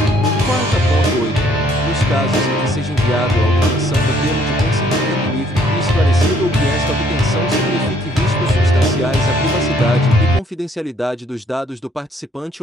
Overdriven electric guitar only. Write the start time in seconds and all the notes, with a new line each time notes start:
0.06 G#2 D#3
0.38 G2 D3 G3
0.71 F3 C4 F4
1.03 G2 D3
1.35 D3 A3 D4
2.00 G2 D3 G3
2.32 C3 G3 C4
2.65 G2 D3
2.98 G2 D3 G3
3.30 F3 C4 F4
3.62 G2 D3
3.94 D3 A3 D4
4.59 G2 D3 G3
4.90 C3 G3 C4
5.24 G2 D3
5.55 G2 D3 G3
5.88 F3 C4 F4
6.21 G2 D3
6.53 D3 A3 D4
7.18 G2 D3 G3
7.51 C3 G3 C4
7.84 G2 D3
8.16 G2 D3 G3
8.49 F3 C4 F4
8.81 G2 D3
9.13 D3 A3 D4
9.78 G2 D3 G3
10.11 F3 C4 F4